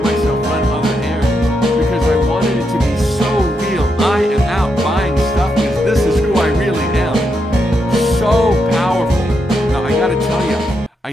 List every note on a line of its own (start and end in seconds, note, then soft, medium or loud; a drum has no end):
0.00 1.22 D#3 medium
0.00 0.23 G#3 medium
0.00 0.22 C4 medium
0.00 0.42 F4 medium
0.00 0.79 G#4 medium
0.00 snare loud
0.00 closed hi-hat medium
0.04 0.21 D#2 medium
0.04 0.24 C4 medium
0.04 0.23 D#4 medium
0.04 0.21 G#4 medium
0.23 0.40 C2 medium
0.23 0.42 G#3 soft
0.23 0.43 C4 soft
0.23 0.43 D#4 soft
0.23 0.43 G#4 medium
0.23 kick medium
0.23 closed hi-hat medium
0.43 0.60 D#2 loud
0.43 0.63 G#2 medium
0.43 0.63 F3 medium
0.43 0.63 G#3 medium
0.43 0.64 C4 medium
0.43 0.62 D#4 medium
0.43 1.62 F4 medium
0.43 0.61 G#4 medium
0.43 closed hi-hat loud
0.62 0.80 A#1 medium
0.62 0.81 G#3 soft
0.62 0.82 C4 medium
0.62 0.83 D#4 medium
0.62 0.82 G#4 medium
0.62 kick medium
0.62 closed hi-hat medium
0.82 1.00 C2 medium
0.82 1.02 G#3 medium
0.82 1.03 C4 medium
0.82 1.02 D#4 medium
0.82 1.01 G#4 medium
0.82 1.24 D#5 loud
0.82 snare loud
0.82 closed hi-hat medium
1.02 1.20 D#2 medium
1.02 1.22 G#3 soft
1.02 1.23 C4 medium
1.02 1.23 D#4 medium
1.02 1.22 G#4 medium
1.02 closed hi-hat medium
1.22 1.39 A#1 loud
1.22 1.42 A#2 medium
1.22 1.42 F3 medium
1.22 1.42 A#3 medium
1.22 1.42 C#4 medium
1.22 1.42 F4 medium
1.22 1.41 A#4 medium
1.22 1.63 C#5 loud
1.22 kick loud
1.22 closed hi-hat loud
1.42 1.59 A#1 loud
1.42 1.60 A#3 soft
1.42 1.61 C#4 soft
1.42 1.62 F4 medium
1.42 1.62 A#4 medium
1.42 kick loud
1.42 closed hi-hat medium
1.61 1.78 C#2 medium
1.61 1.81 A#3 medium
1.61 1.82 C#4 medium
1.61 1.82 F4 medium
1.61 2.01 A#4 medium
1.61 1.81 A#4 medium
1.61 snare loud
1.61 closed hi-hat medium
1.81 1.98 A#1 medium
1.81 2.01 A#3 soft
1.81 2.01 C#4 soft
1.81 2.02 F4 medium
1.81 2.01 A#4 medium
1.81 kick medium
1.81 closed hi-hat medium
2.01 2.18 F2 loud
2.01 2.21 A#2 medium
2.01 2.21 F3 medium
2.01 2.22 A#3 medium
2.01 2.22 C#4 medium
2.01 2.21 F4 medium
2.01 2.42 A#4 loud
2.01 2.19 A#4 medium
2.01 kick loud
2.01 closed hi-hat loud
2.20 2.38 A#1 medium
2.20 2.39 A#3 soft
2.20 2.40 C#4 soft
2.20 2.40 F4 medium
2.20 2.40 A#4 medium
2.20 kick loud
2.20 closed hi-hat medium
2.40 2.57 C2 medium
2.40 2.60 A#3 medium
2.40 2.61 C#4 medium
2.40 2.60 F4 medium
2.40 2.59 A#4 medium
2.40 2.82 C#5 medium
2.40 snare loud
2.40 closed hi-hat medium
2.60 2.77 A#1 medium
2.60 2.80 A#3 soft
2.60 2.80 C#4 medium
2.60 2.80 F4 soft
2.60 2.80 A#4 medium
2.60 closed hi-hat medium
2.80 2.97 F1 loud
2.80 3.00 F3 medium
2.80 3.00 G#3 medium
2.80 3.00 C4 medium
2.80 3.00 F4 medium
2.80 2.98 G#4 medium
2.80 3.17 C5 loud
2.80 kick loud
2.80 closed hi-hat loud
2.99 3.17 F1 loud
2.99 3.19 C4 soft
2.99 3.19 F4 soft
2.99 3.19 G#4 medium
2.99 kick loud
2.99 closed hi-hat medium
3.18 3.39 C2 loud
3.18 3.39 G#3 medium
3.18 3.39 C4 medium
3.18 3.39 F4 medium
3.18 3.37 G#4 medium
3.18 4.01 C5 loud
3.18 snare loud
3.18 closed hi-hat medium
3.38 3.59 G#1 medium
3.38 3.58 C4 soft
3.38 3.58 F4 soft
3.38 3.59 G#4 soft
3.38 kick medium
3.38 closed hi-hat medium
3.58 3.76 C2 loud
3.58 3.78 F3 medium
3.58 3.79 G#3 medium
3.58 3.79 C4 medium
3.58 3.79 F4 medium
3.58 3.77 G#4 medium
3.58 closed hi-hat loud
3.78 3.98 D#2 medium
3.78 3.98 C4 medium
3.78 3.99 F4 medium
3.78 3.98 G#4 medium
3.78 kick loud
3.78 closed hi-hat medium
3.98 4.15 F2 medium
3.98 4.18 G#3 medium
3.98 4.18 C4 medium
3.98 4.17 F4 medium
3.98 4.39 G#4 medium
3.98 4.16 G#4 medium
3.98 snare loud
3.98 closed hi-hat medium
4.17 4.39 G#2 medium
4.17 4.38 C4 soft
4.17 4.38 F4 medium
4.17 4.37 G#4 medium
4.17 open hi-hat medium
4.38 4.55 C#2 loud
4.38 4.58 C#3 medium
4.38 4.58 G#3 medium
4.38 4.58 C#4 medium
4.38 4.56 F4 medium
4.38 4.55 G#4 medium
4.38 4.79 F5 loud
4.38 kick loud
4.38 closed hi-hat loud
4.56 4.74 C#2 loud
4.56 4.76 C#4 soft
4.56 4.77 F4 soft
4.56 4.77 G#4 soft
4.56 kick loud
4.56 closed hi-hat medium
4.76 4.94 F2 medium
4.76 4.97 G#3 medium
4.76 4.97 C#4 medium
4.76 4.96 F4 medium
4.76 4.95 G#4 medium
4.76 5.18 D#5 loud
4.76 snare loud
4.76 closed hi-hat medium
4.96 5.14 C#2 medium
4.96 5.16 C#4 soft
4.96 5.17 F4 medium
4.96 5.16 G#4 medium
4.96 kick medium
4.96 closed hi-hat medium
5.16 5.37 G#1 loud
5.16 5.36 C#3 medium
5.16 5.37 G#3 medium
5.16 5.37 C#4 medium
5.16 5.36 F4 medium
5.16 5.34 G#4 medium
5.16 5.45 C#5 medium
5.16 kick loud
5.16 closed hi-hat loud
5.35 5.53 C2 medium
5.35 5.56 C#4 soft
5.35 5.57 F4 soft
5.35 5.56 G#4 medium
5.35 kick loud
5.35 closed hi-hat medium
5.46 5.77 C#5 medium
5.56 5.73 C#2 medium
5.56 5.76 G#3 medium
5.56 5.77 C#4 medium
5.56 5.75 F4 medium
5.56 5.74 G#4 medium
5.56 snare loud
5.56 closed hi-hat medium
5.75 5.93 A#1 loud
5.75 5.96 C#4 soft
5.75 5.96 F4 soft
5.75 5.95 G#4 medium
5.75 5.96 A#4 medium
5.75 closed hi-hat medium
5.95 6.12 G#1 loud
5.95 6.15 G#2 medium
5.95 7.53 D#3 medium
5.95 6.16 F3 medium
5.95 6.16 G#3 medium
5.95 6.16 C4 medium
5.95 6.15 D#4 medium
5.95 6.33 G#4 medium
5.95 6.14 G#4 medium
5.95 kick loud
5.95 closed hi-hat loud
6.15 6.32 G#1 medium
6.15 6.33 G#3 soft
6.15 6.34 C4 soft
6.15 6.35 D#4 medium
6.15 6.35 G#4 medium
6.15 kick loud
6.15 closed hi-hat medium
6.34 6.52 D#2 medium
6.34 6.54 G#3 medium
6.34 6.54 C4 medium
6.34 6.53 D#4 medium
6.34 6.74 F4 medium
6.34 7.16 G#4 medium
6.34 6.53 G#4 medium
6.34 snare loud
6.34 closed hi-hat medium
6.54 6.71 C2 medium
6.54 6.73 G#3 soft
6.54 6.73 C4 soft
6.54 6.74 D#4 medium
6.54 6.74 G#4 medium
6.54 kick medium
6.54 closed hi-hat medium
6.73 6.91 D#2 loud
6.73 6.94 G#2 medium
6.73 6.94 F3 medium
6.73 6.94 G#3 medium
6.73 6.94 C4 medium
6.73 6.93 D#4 medium
6.73 7.92 F4 medium
6.73 6.92 G#4 medium
6.73 closed hi-hat loud
6.93 7.11 A#1 medium
6.93 7.11 G#3 medium
6.93 7.12 C4 medium
6.93 7.13 D#4 medium
6.93 7.13 G#4 medium
6.93 kick loud
6.93 closed hi-hat medium
7.12 7.30 C2 medium
7.12 7.33 G#3 medium
7.12 7.33 C4 medium
7.12 7.32 D#4 medium
7.12 7.31 G#4 medium
7.12 7.50 D#5 medium
7.12 snare loud
7.12 closed hi-hat medium
7.32 7.53 D#2 medium
7.32 7.53 G#3 soft
7.32 7.53 C4 soft
7.32 7.53 D#4 medium
7.32 7.53 G#4 medium
7.32 closed hi-hat medium
7.52 7.70 A#1 loud
7.52 7.73 A#2 medium
7.52 7.73 F3 medium
7.52 7.73 A#3 medium
7.52 7.73 C#4 medium
7.52 7.72 F4 medium
7.52 7.71 A#4 medium
7.52 7.93 C#5 loud
7.52 kick loud
7.52 closed hi-hat medium
7.72 7.89 A#1 loud
7.72 7.90 A#3 soft
7.72 7.91 C#4 soft
7.72 7.92 F4 medium
7.72 7.92 A#4 medium
7.72 kick loud
7.72 closed hi-hat medium
7.91 8.09 C#2 medium
7.91 8.12 A#3 medium
7.91 8.11 C#4 medium
7.91 8.11 F4 medium
7.91 8.30 A#4 medium
7.91 8.10 A#4 medium
7.91 snare loud
7.91 closed hi-hat medium
8.11 8.28 A#1 medium
8.11 8.30 A#3 soft
8.11 8.31 C#4 medium
8.11 8.31 F4 medium
8.11 8.31 A#4 medium
8.11 kick medium
8.11 closed hi-hat medium
8.30 8.48 F2 loud
8.30 8.51 A#2 medium
8.30 8.51 F3 medium
8.30 8.51 A#3 medium
8.30 8.52 C#4 medium
8.30 8.51 F4 medium
8.30 8.52 A#4 medium
8.30 8.50 A#4 medium
8.30 kick loud
8.30 closed hi-hat loud
8.51 8.68 A#1 medium
8.51 8.69 A#3 soft
8.51 8.70 C#4 soft
8.51 8.71 F4 medium
8.51 8.71 A#4 medium
8.51 8.90 C#5 medium
8.51 kick loud
8.51 closed hi-hat medium
8.70 8.88 C2 medium
8.70 8.90 A#3 medium
8.70 8.90 C#4 medium
8.70 8.89 F4 medium
8.70 8.88 A#4 medium
8.70 snare loud
8.70 closed hi-hat medium
8.89 9.07 A#1 medium
8.89 9.10 A#3 soft
8.89 9.10 C#4 soft
8.89 9.10 F4 medium
8.89 9.10 A#4 medium
8.89 9.11 C#5 medium
8.89 closed hi-hat medium
9.09 9.27 F1 loud
9.09 9.29 F3 medium
9.09 9.30 G#3 medium
9.09 9.30 C4 medium
9.09 9.29 F4 medium
9.09 9.28 G#4 medium
9.09 9.29 C5 medium
9.09 kick loud
9.09 closed hi-hat medium
9.29 9.47 F1 loud
9.29 9.48 C4 soft
9.29 9.49 F4 soft
9.29 9.49 G#4 medium
9.29 9.50 C5 medium
9.29 kick loud
9.29 closed hi-hat medium
9.49 9.69 C2 medium
9.49 9.69 G#3 medium
9.49 9.69 C4 medium
9.49 9.69 F4 medium
9.49 9.71 G#4 medium
9.49 9.67 G#4 medium
9.49 snare loud
9.49 closed hi-hat medium
9.68 9.90 A#1 medium
9.68 9.89 C4 soft
9.68 9.89 F4 medium
9.68 9.88 G#4 medium
9.68 9.79 C5 medium
9.68 kick medium
9.68 closed hi-hat medium
9.88 10.06 G#1 loud
9.88 10.08 G#2 medium
9.88 10.09 D#3 medium
9.88 10.09 G#3 medium
9.88 10.27 A#3 medium
9.88 10.09 D#4 medium
9.88 10.08 G#4 medium
9.88 10.45 A#4 medium
9.88 10.07 A#4 medium
9.88 snare medium
10.08 10.25 C2 medium
10.08 10.26 G#3 soft
10.08 10.27 D#4 soft
10.08 10.28 G#4 medium
10.08 10.28 A#4 medium
10.19 snare medium
10.27 10.45 C#2 medium
10.27 10.48 G#3 medium
10.27 10.72 A#3 medium
10.27 10.48 D#4 medium
10.27 10.47 G#4 medium
10.27 10.46 A#4 medium
10.27 snare medium
10.39 snare medium
10.47 10.65 D#2 medium
10.47 10.66 G#3 soft
10.47 10.68 D#4 medium
10.47 10.68 G#4 medium
10.47 10.67 A#4 medium
10.47 snare loud
10.59 snare medium
10.67 10.85 C#2 medium
10.67 10.86 C#3 medium
10.67 10.86 F3 medium
10.67 10.86 G#3 medium
10.67 10.86 C#4 medium
10.67 10.86 F4 medium
10.67 10.85 G#4 medium
10.67 kick loud
10.67 closed hi-hat medium